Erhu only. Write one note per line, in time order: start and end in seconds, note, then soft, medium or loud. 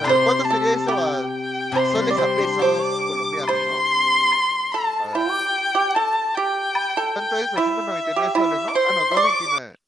0.04 0.46 C6 loud
0.45 0.89 A5 medium
0.87 1.30 G5 medium
1.31 1.75 G5 medium
1.73 2.15 C6 medium
2.16 2.63 C6 medium
2.62 3.45 D6 medium
3.46 4.74 C6 loud
4.72 5.06 A5 medium
5.08 5.17 A5 medium
5.15 5.97 G5 loud
5.95 6.36 A5 medium
6.35 7.16 G5 loud
7.17 7.58 G5 loud
7.57 8.36 E5 medium
8.37 8.70 E5 medium
8.68 8.76 D6 medium
8.75 9.17 C6 loud
9.16 9.58 D6 loud